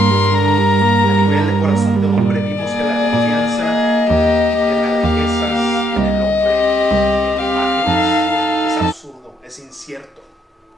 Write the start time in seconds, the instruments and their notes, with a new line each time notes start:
Already playing: cello G2, viola A#3, violin A#4 C6
0.11 viola G3
0.34 viola D3, violin A#5
0.58 viola G3
0.81 viola A#3
1.03 viola G3
1.26 viola D3
1.50 viola G3
1.73 viola A#3
1.96 viola G3
2.18 cello A#2, violin D5
2.64 viola A#3, violin G#4
3.14 cello A#2
3.61 viola A#3, violin G#4 D#5
4.10 cello D#2, viola A#3, violin G4
4.57 viola A#3, violin G4
5.04 cello D#2, violin F5
5.50 viola A#3, violin G4
5.97 cello C2, violin D#5
6.45 viola C4, violin G4
6.92 cello C2
7.39 viola C4, violin G4 F5
7.86 cello F2, viola D#4, violin A4
8.33 viola D#4, violin A4
8.81 cello F2, violin A5